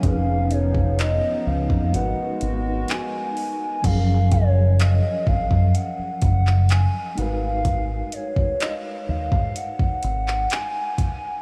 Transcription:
<<
  \new Staff \with { instrumentName = "Soft synth lead" } { \time 4/4 \key gis \dorian \tempo 4 = 63 eis''8 cis''8 dis''8 eis''8 fis''4 gis''4 | eis''8 cis''8 dis''8 eis''8 fis''4 gis''8 eis''8~ | eis''8 cis''8 dis''8 eis''8 fis''4 gis''4 | }
  \new Staff \with { instrumentName = "Tine electric piano" } { \time 4/4 \key gis \dorian <eis cis' dis' gis' b'>2 <gis dis' fis' ais' b'>2 | <eis fis cis' gis' ais'>2.~ <eis fis cis' gis' ais'>8 <gis dis' fis' ais' b'>8~ | <gis dis' fis' ais' b'>2.~ <gis dis' fis' ais' b'>8 r8 | }
  \new Staff \with { instrumentName = "Analog synth pad" } { \time 4/4 \key gis \dorian << { <eis cis' dis'>2 <gis fis'>2 | r1 | r1 | } \\ { b1 | r1 | r1 | } >> }
  \new Staff \with { instrumentName = "Fingered electric bass" } { \clef bass \time 4/4 \key gis \dorian eis,,4~ eis,,16 r16 cis,16 eis,16 gis,,16 r16 gis,,8 r4 | fis,,4~ fis,,16 r16 gis,,16 fis,16 r8 fis,,8. r16 gis,,8~ | gis,,8 r4 dis,16 gis,16 r8 gis,,8 r4 | }
  \new DrumStaff \with { instrumentName = "Drums" } \drummode { \time 4/4 <hh bd>8 hh16 bd16 <hc hh>8. bd16 hh8 hh8 <hc hh>8 hho8 | <cymc hh bd>8 <hh bd>8 <hc hh>8 bd16 bd16 hh8 <hh bd>16 hc16 <hc hh>8 hh8 | <hh bd>8 hh16 bd16 <hc hh>8. bd16 hh16 bd16 hh16 hc16 <hc hh>8 <hh bd>8 | }
>>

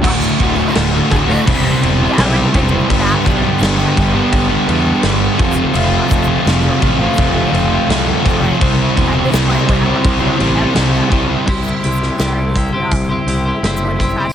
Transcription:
<<
  \new Staff \with { instrumentName = "Clean electric guitar" } { \time 4/4 \key c \lydian \tempo 4 = 84 r1 | r1 | r1 | r1 |
<c g c' e' g' c''>16 <c' e' g' c''>16 <c' e' g' c''>8 <c g c' e' g' c''>8 <c' e' g' c''>16 <c' e' g' c''>8 <c' e' g' c''>16 <c' e' g' c''>16 <c' e' g' c''>16 <c g c' e' g' c''>8 <c' e' g' c''>16 <c' e' g' c''>16 | }
  \new Staff \with { instrumentName = "Distorted electric guitar" } { \time 4/4 \key c \lydian <d, a, d a fis'>8 <a, d a fis'>16 <d a fis'>16 <d, a, d a fis'>16 <d a fis'>16 <a, d a fis'>16 <d a fis'>16 <c g c' e' g' c''>16 <c' e' g' c''>16 <c' e' g' c''>8 <c g c' e' g' c''>8 <c' e' g' c''>16 <c' e' g' c''>16 | <g, d g b d' g'>8 <g b d' g'>16 <g b d' g'>16 <g, d g b d' g'>16 <g b d' g'>16 <g b d' g'>16 <g b d' g'>8 <g b d' g'>16 <g b d' g'>8 <g, d g b d' g'>8 <f, c f a c' f'>16 <f a c' f'>16 | <f, c f a c' f'>8 <f a c' f'>16 <f a c' f'>16 <f, c f a c' f'>16 <f a c' f'>16 <f a c' f'>16 <f a c' f'>8 <f a c' f'>16 <f a c' f'>8 <f, c f a c' f'>8 <f a c' f'>16 <f a c' f'>16 | <c g c' e' g' c''>8 <c' e' g' c''>16 <c' e' g' c''>16 <c g c' e' g' c''>16 <c' e' g' c''>16 <c' e' g' c''>16 <c' e' g' c''>8 <c' e' g' c''>16 <c' e' g' c''>8 <c g c' e' g' c''>8 <c' e' g' c''>16 <c' e' g' c''>16 |
r1 | }
  \new Staff \with { instrumentName = "Fingered electric bass" } { \clef bass \time 4/4 \key c \lydian d,,8 d,,8 d,,8 d,,8 e,,8 e,,8 b,,8 e,,8 | g,,8 b,,8 g,,8 g,,8 g,,8 e,8 g,,8 f,,8 | f,,8 f,,8 f,,8 a,,8 f,,8 f,,8 c,8 f,,8 | c,8 e,,8 c,8 c,8 c,8 a,,8 c,8 c,8 |
c,8 c,8 c,4 c,8 c,8 fis,,4 | }
  \new DrumStaff \with { instrumentName = "Drums" } \drummode { \time 4/4 <cymc bd>8 <cymc bd>8 <cymc sn>8 <cymc bd>8 <cymc bd>8 cymc8 <cymc sn>8 <cymc bd>8 | <cymc bd>8 <cymc bd>8 <cymc sn>8 <cymc bd>8 <cymc bd>8 cymc8 <cymc sn>8 <cymc bd>8 | cymc8 <cymc bd>8 <cymc sn>8 <cymc bd>8 <cymc bd>8 cymc8 <cymc sn>8 <cymc bd>8 | <cymc bd>8 <cymc bd>8 <cymc sn>8 <cymc bd>8 <cymc bd>8 cymc8 <cymc sn>8 <cymc bd>8 |
<cymc bd>8 hh16 sn16 <hh sn>8 <hh bd>8 <hh bd>8 hh8 <hh sn>8 <hh bd>8 | }
>>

